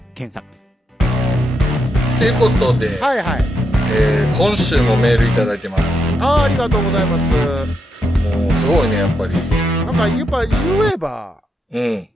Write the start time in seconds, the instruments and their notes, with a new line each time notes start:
1.01 picked electric bass B0, distorted electric guitar B1, kick, crash
1.35 picked electric bass B0, distorted electric guitar B1, crash
1.50 snare
1.60 picked electric bass D1, distorted electric guitar D2, kick, crash
1.77 picked electric bass B0, distorted electric guitar B1
1.95 picked electric bass B0, distorted electric guitar B1, kick, crash
2.20 snare, crash
2.54 picked electric bass F#1, distorted electric guitar F#2, kick, crash
2.67 picked electric bass B0, distorted electric guitar B1
2.80 crash
3.14 crash
3.27 picked electric bass B0, distorted electric guitar B1
3.39 kick, crash
3.57 picked electric bass B0, distorted electric guitar B1
3.74 picked electric bass B0, distorted electric guitar B1, kick, crash
3.88 snare
3.99 picked electric bass D1, distorted electric guitar D2, kick, crash
4.33 distorted electric guitar B1, crash
4.58 picked electric bass B0, distorted electric guitar B1, snare, crash
4.76 picked electric bass B1, distorted electric guitar B2, kick
4.94 crash
5.06 picked electric bass B0, distorted electric guitar B1
5.18 picked electric bass B0, distorted electric guitar B1, kick, crash
5.53 crash
5.77 picked electric bass E1, distorted electric guitar E2, kick, crash
6.12 picked electric bass E1, distorted electric guitar E2, crash
6.26 snare
6.37 picked electric bass G1, distorted electric guitar G2, kick, crash
6.54 picked electric bass E1, distorted electric guitar E2
6.71 picked electric bass E1, distorted electric guitar E2, kick, crash
6.97 snare, crash
7.31 picked electric bass B1, distorted electric guitar B2, kick, crash
7.43 picked electric bass E1, distorted electric guitar E2
7.56 crash
7.91 crash
8.02 picked electric bass E1, distorted electric guitar E2
8.15 kick, crash
8.32 picked electric bass E1, distorted electric guitar E2
8.50 picked electric bass E1, distorted electric guitar E2, kick, crash
8.74 picked electric bass G1, distorted electric guitar G2, kick, crash
9.09 picked electric bass E1, distorted electric guitar E2, crash
9.33 picked electric bass E1, distorted electric guitar E2, snare, crash
9.50 picked electric bass E2, distorted electric guitar E3, kick
9.69 crash
9.80 picked electric bass E1, distorted electric guitar E2
9.92 picked electric bass E1, distorted electric guitar E2, snare
10.28 mid tom
10.40 floor tom
10.51 picked electric bass G1, distorted electric guitar G2, kick, splash, crash
10.86 picked electric bass G1, distorted electric guitar G2, crash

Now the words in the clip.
検索。ということで、はいはい。えー、今週もメールいただいてます。ああ、ありがとうございます。もう、すごいね、やっぱり。なんか、やっぱ言えば、うん。